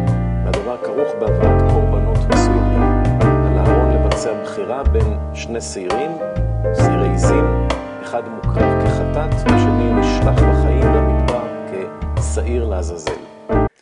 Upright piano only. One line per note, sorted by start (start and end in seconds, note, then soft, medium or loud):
0.00 1.42 C4 medium
0.00 1.44 D4 medium
0.00 1.43 F4 medium
0.00 1.43 G4 medium
0.82 0.97 A4 soft
0.82 0.97 C5 medium
0.98 1.25 A#4 medium
0.98 1.25 D5 medium
1.27 1.69 A4 soft
1.27 1.69 C5 medium
1.40 2.18 A3 medium
1.40 2.19 C4 medium
1.45 2.20 D#4 medium
1.45 2.21 G4 medium
2.30 2.69 B3 medium
2.30 2.70 D4 medium
2.30 2.71 D#4 medium
2.36 2.72 F4 loud
2.75 3.08 B3 medium
2.75 3.09 D4 medium
2.75 3.10 D#4 medium
2.81 3.11 G4 medium
3.20 3.53 A3 medium
3.20 3.54 D4 medium
3.20 3.55 D#4 medium
3.26 3.55 G4 medium
3.64 4.80 A3 medium
3.64 4.81 D4 medium
3.64 4.82 D#4 medium
3.70 4.83 G4 medium
5.91 6.18 D#5 medium
5.91 6.17 G5 medium
6.20 6.62 C5 soft
6.20 6.61 D#5 medium
6.64 7.06 A4 medium
6.64 7.06 C5 medium
6.78 7.11 C4 medium
6.78 7.12 D4 medium
6.78 7.13 F4 medium
6.83 7.14 G4 medium
7.23 8.39 C4 medium
7.23 8.40 D4 medium
7.27 8.41 F4 medium
7.27 8.42 A#4 medium
8.57 9.34 A3 medium
8.57 9.35 C4 medium
8.57 9.36 D#4 medium
8.63 9.37 G4 medium
9.46 9.85 B3 medium
9.46 9.86 D4 medium
9.50 9.87 D#4 medium
9.50 9.88 F4 loud
9.91 10.24 B3 medium
9.91 10.25 D4 medium
9.91 10.26 D#4 medium
9.97 10.27 G4 medium
10.36 10.69 A3 medium
10.36 10.70 D4 medium
10.36 10.71 D#4 medium
10.42 10.72 G4 medium
10.81 11.97 A3 medium
10.81 11.98 D4 medium
10.81 11.99 D#4 medium
10.86 10.93 G4 medium
10.93 12.03 A4 medium
13.49 13.68 A3 medium
13.49 13.68 D4 medium
13.49 13.68 D#4 medium
13.55 13.68 G4 medium